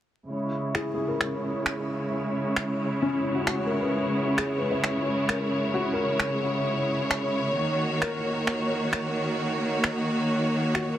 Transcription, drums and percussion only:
0.75 finger snap medium
1.21 finger snap medium
1.66 finger snap medium
2.56 finger snap medium
3.47 finger snap loud
4.38 finger snap loud
4.84 finger snap medium
5.29 finger snap loud
6.20 finger snap loud
7.11 finger snap loud
8.02 finger snap medium
8.47 finger snap medium
8.93 finger snap medium
9.84 finger snap medium
10.75 finger snap medium

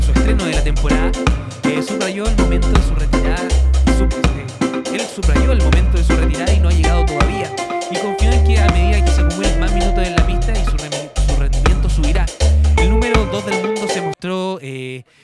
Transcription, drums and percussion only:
0.02 closed hi-hat soft
0.16 closed hi-hat medium
0.39 closed hi-hat medium
0.53 closed hi-hat medium
0.76 closed hi-hat soft
0.89 closed hi-hat medium
1.14 closed hi-hat medium
1.27 kick loud
1.27 cross-stick loud
1.27 closed hi-hat medium
1.51 closed hi-hat soft
1.64 closed hi-hat medium
1.87 closed hi-hat medium
2.01 closed hi-hat medium
2.25 closed hi-hat medium
2.38 closed hi-hat medium
2.62 closed hi-hat soft
2.75 kick loud
2.75 cross-stick loud
2.75 closed hi-hat medium
2.99 closed hi-hat soft
3.13 closed hi-hat medium
3.37 closed hi-hat medium
3.50 closed hi-hat medium
3.74 closed hi-hat soft
3.87 closed hi-hat medium
4.11 closed hi-hat medium
4.24 kick loud
4.24 cross-stick loud
4.24 closed hi-hat medium
4.48 closed hi-hat soft
4.61 closed hi-hat medium
4.85 closed hi-hat medium
4.99 closed hi-hat medium
5.23 closed hi-hat medium
5.36 closed hi-hat medium
5.60 closed hi-hat soft
5.73 kick loud
5.73 cross-stick loud
5.73 closed hi-hat medium
5.96 closed hi-hat soft
6.10 closed hi-hat medium
6.34 closed hi-hat medium
6.47 closed hi-hat medium
6.71 closed hi-hat soft
6.83 closed hi-hat medium
7.07 closed hi-hat soft
7.20 kick loud
7.20 cross-stick loud
7.20 closed hi-hat medium
7.44 closed hi-hat soft
7.58 closed hi-hat medium
7.81 closed hi-hat medium
7.95 closed hi-hat medium
8.19 closed hi-hat medium
8.31 closed hi-hat medium
8.56 closed hi-hat soft
8.69 kick loud
8.69 cross-stick loud
8.69 closed hi-hat medium
8.93 closed hi-hat soft
9.06 closed hi-hat medium
9.30 closed hi-hat medium
9.43 closed hi-hat medium
9.67 closed hi-hat medium
9.80 closed hi-hat medium
10.05 closed hi-hat medium
10.18 kick loud
10.18 cross-stick loud
10.18 closed hi-hat medium
10.42 closed hi-hat soft
10.55 closed hi-hat medium
10.78 closed hi-hat medium
10.92 closed hi-hat medium
11.16 closed hi-hat medium
11.28 closed hi-hat medium
11.53 closed hi-hat soft
11.66 kick loud
11.66 cross-stick loud
11.66 closed hi-hat medium
11.90 closed hi-hat soft
12.03 closed hi-hat medium
12.27 closed hi-hat medium
12.40 closed hi-hat medium
12.64 closed hi-hat soft
12.77 closed hi-hat medium
13.02 closed hi-hat soft
13.14 kick loud
13.14 cross-stick loud
13.14 closed hi-hat medium
13.39 closed hi-hat soft
13.52 closed hi-hat medium
13.76 closed hi-hat medium
13.89 closed hi-hat medium

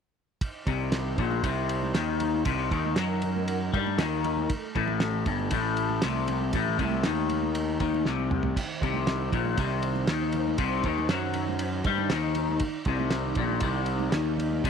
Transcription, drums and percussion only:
0.41 kick loud
0.41 ride medium
0.67 kick medium
0.67 ride medium
0.92 snare loud
0.92 ride medium
1.18 kick loud
1.18 ride medium
1.18 low conga medium
1.31 high conga medium
1.43 kick loud
1.43 ride medium
1.69 ride medium
1.83 high conga medium
1.95 snare loud
1.95 ride medium
2.20 ride medium
2.20 low conga medium
2.34 high conga medium
2.45 kick loud
2.45 ride medium
2.71 kick loud
2.71 ride medium
2.85 high conga medium
2.96 snare medium
2.96 ride medium
3.22 ride medium
3.22 low conga medium
3.36 high conga medium
3.48 ride medium
3.74 kick medium
3.74 ride medium
3.87 high conga medium
3.99 snare loud
3.99 ride medium
4.24 ride medium
4.24 low conga medium
4.37 high conga medium
4.50 kick loud
4.50 ride medium
4.75 kick medium
4.75 ride medium
4.88 high conga medium
5.00 snare loud
5.00 ride medium
5.26 kick loud
5.26 ride medium
5.26 low conga medium
5.40 high conga medium
5.51 kick loud
5.51 ride loud
5.77 ride medium
5.90 high conga medium
6.02 snare loud
6.02 ride loud
6.28 ride medium
6.28 low conga medium
6.41 high conga medium
6.53 kick loud
6.53 ride loud
6.66 low conga medium
6.79 kick medium
6.79 ride medium
6.91 high conga medium
7.03 snare loud
7.03 ride medium
7.29 ride medium
7.29 low conga medium
7.43 high conga medium
7.55 ride medium
7.80 kick medium
7.80 ride medium
7.94 high conga medium
8.05 snare medium
8.19 high conga medium
8.31 mid tom medium
8.31 low conga medium
8.43 floor tom medium
8.43 high conga medium
8.56 kick medium
8.56 crash medium
8.56 ride medium
8.82 kick medium
8.82 ride medium
8.94 high conga medium
9.07 snare loud
9.07 ride medium
9.32 kick loud
9.32 ride medium
9.32 low conga medium
9.45 high conga medium
9.57 kick loud
9.57 ride medium
9.83 ride medium
9.96 high conga medium
10.07 snare loud
10.07 ride loud
10.32 ride medium
10.32 low conga medium
10.48 high conga medium
10.58 kick loud
10.58 ride loud
10.84 kick medium
10.84 ride medium
10.98 high conga medium
11.09 snare loud
11.09 ride medium
11.34 ride medium
11.34 low conga medium
11.48 high conga medium
11.59 ride medium
11.84 kick loud
11.84 ride medium
11.98 high conga medium
12.10 snare loud
12.10 ride medium
12.35 ride medium
12.35 low conga medium
12.49 high conga medium
12.60 kick loud
12.60 ride medium
12.85 kick loud
12.85 ride medium
13.00 high conga medium
13.10 snare medium
13.10 ride medium
13.35 kick loud
13.35 ride medium
13.35 low conga medium
13.49 high conga medium
13.60 kick loud
13.60 ride loud
13.86 ride medium
13.99 high conga medium
14.12 snare loud
14.12 ride medium
14.38 ride medium
14.38 low conga medium
14.51 high conga medium
14.64 kick loud
14.64 ride medium

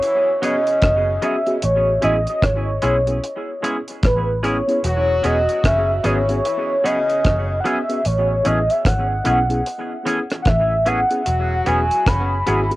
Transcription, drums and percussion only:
0.03 closed hi-hat medium
0.43 closed hi-hat medium
0.67 closed hi-hat medium
0.82 kick loud
0.82 cross-stick loud
0.82 closed hi-hat medium
1.22 closed hi-hat medium
1.46 closed hi-hat soft
1.62 closed hi-hat loud
2.02 closed hi-hat medium
2.27 closed hi-hat medium
2.43 kick medium
2.43 cross-stick loud
2.43 closed hi-hat medium
2.82 closed hi-hat medium
3.07 closed hi-hat soft
3.24 closed hi-hat medium
3.64 closed hi-hat medium
3.88 closed hi-hat soft
4.03 kick loud
4.03 cross-stick loud
4.03 closed hi-hat medium
4.44 closed hi-hat medium
4.69 closed hi-hat soft
4.84 closed hi-hat medium
5.24 closed hi-hat medium
5.49 closed hi-hat medium
5.64 kick medium
5.64 cross-stick loud
5.64 closed hi-hat medium
6.04 closed hi-hat medium
6.29 closed hi-hat soft
6.45 closed hi-hat medium
6.85 closed hi-hat medium
7.09 closed hi-hat soft
7.24 kick loud
7.24 cross-stick loud
7.24 closed hi-hat medium
7.65 closed hi-hat medium
7.90 closed hi-hat soft
8.05 closed hi-hat medium
8.45 closed hi-hat medium
8.70 closed hi-hat medium
8.85 kick medium
8.85 cross-stick loud
8.85 closed hi-hat medium
9.25 closed hi-hat medium
9.50 closed hi-hat soft
9.66 closed hi-hat medium
10.07 closed hi-hat medium
10.30 cross-stick medium
10.30 closed hi-hat soft
10.45 kick loud
10.45 cross-stick loud
10.45 closed hi-hat medium
10.86 closed hi-hat medium
11.11 closed hi-hat soft
11.26 closed hi-hat medium
11.66 closed hi-hat medium
11.91 closed hi-hat medium
12.06 kick loud
12.06 cross-stick loud
12.06 closed hi-hat medium
12.47 closed hi-hat medium
12.71 closed hi-hat soft

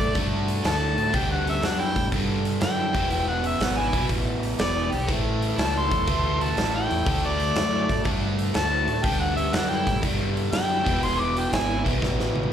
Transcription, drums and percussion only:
0.15 kick medium
0.15 open hi-hat medium
0.48 open hi-hat medium
0.65 snare loud
0.65 open hi-hat medium
0.98 open hi-hat medium
1.14 kick loud
1.14 open hi-hat medium
1.47 open hi-hat medium
1.63 snare loud
1.63 open hi-hat medium
1.96 kick medium
1.96 open hi-hat medium
2.12 kick medium
2.12 open hi-hat medium
2.45 open hi-hat medium
2.61 snare loud
2.61 open hi-hat medium
2.95 kick medium
2.95 open hi-hat medium
3.11 open hi-hat medium
3.44 open hi-hat medium
3.60 snare loud
3.60 open hi-hat medium
3.93 kick medium
3.93 open hi-hat medium
4.09 kick medium
4.09 open hi-hat medium
4.43 open hi-hat medium
4.59 snare loud
4.59 open hi-hat medium
4.92 open hi-hat medium
5.09 kick loud
5.09 open hi-hat medium
5.42 open hi-hat medium
5.59 snare loud
5.59 open hi-hat medium
5.91 kick medium
5.91 open hi-hat medium
6.07 kick loud
6.07 open hi-hat medium
6.41 open hi-hat medium
6.57 snare loud
6.57 open hi-hat medium
6.91 open hi-hat medium
7.06 kick loud
7.06 open hi-hat medium
7.40 open hi-hat medium
7.56 snare loud
7.56 open hi-hat medium
7.89 kick medium
7.89 open hi-hat medium
8.05 kick loud
8.05 open hi-hat medium
8.39 open hi-hat medium
8.54 snare loud
8.54 open hi-hat medium
8.88 open hi-hat medium
9.04 kick loud
9.04 open hi-hat medium
9.37 open hi-hat medium
9.53 snare loud
9.53 open hi-hat medium
9.87 kick medium
9.87 snare soft
9.87 open hi-hat medium
10.03 kick loud
10.03 open hi-hat medium
10.37 open hi-hat medium
10.53 snare loud
10.53 open hi-hat medium
10.86 kick medium
10.86 open hi-hat medium
11.03 open hi-hat medium
11.37 open hi-hat medium
11.53 snare loud
11.53 open hi-hat medium
11.86 kick medium
11.86 open hi-hat medium
12.02 kick medium
12.02 snare medium
12.20 snare medium
12.36 high tom medium
12.43 high tom medium

